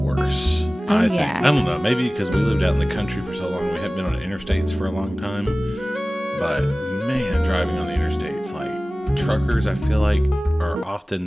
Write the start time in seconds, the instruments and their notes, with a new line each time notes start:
Already playing: upright bass C#2, tine electric piano F#3 B3 E4 D#5
0.17 alto saxophone F#4
0.45 upright bass D#2
0.79 alto saxophone G#4
1.10 alto saxophone E4
1.40 alto saxophone F#4
1.57 upright bass C#2
1.89 alto saxophone A#4
2.02 alto saxophone G#4
2.20 alto saxophone B4
2.29 upright bass C#2, tine electric piano F#3 B3 D#4, alto saxophone A#4
2.34 tine electric piano F#4
2.64 alto saxophone G#4
2.95 upright bass B1, alto saxophone F#4
3.27 alto saxophone A#4
3.58 alto saxophone G#4
3.76 alto saxophone C#5
4.07 upright bass B1
4.38 muted upright bass stroke
4.48 upright bass E2, tine electric piano G3 A3 D4
4.53 tine electric piano F#4
5.45 upright bass B1, alto saxophone A4
5.78 alto saxophone B4
5.96 alto saxophone C#5
6.39 alto saxophone B4
6.57 upright bass C#2, alto saxophone A4
6.70 alto saxophone B4
7.01 alto saxophone C#5
7.19 alto saxophone B4
7.30 upright bass D#2, tine electric piano F#3 G#3 C#4, alto saxophone A#4
7.35 tine electric piano F5
7.64 alto saxophone F#4
7.83 alto saxophone F4
7.96 upright bass D#2, alto saxophone F#4
8.28 alto saxophone G#4
8.46 alto saxophone F#4
8.59 alto saxophone F4
8.91 alto saxophone F#4
9.07 upright bass C#2, alto saxophone G#4
9.18 upright bass C#2, tine electric piano F#3 G#3 C#4 F#4, alto saxophone F#4
9.51 upright bass C2
9.82 upright bass C#2, tine electric piano D#4
10.00 tine electric piano E4
10.14 tine electric piano F#4
10.32 tine electric piano G#4
10.45 upright bass D#2
10.74 tine electric piano F#3 B3 D#4 E4 A#4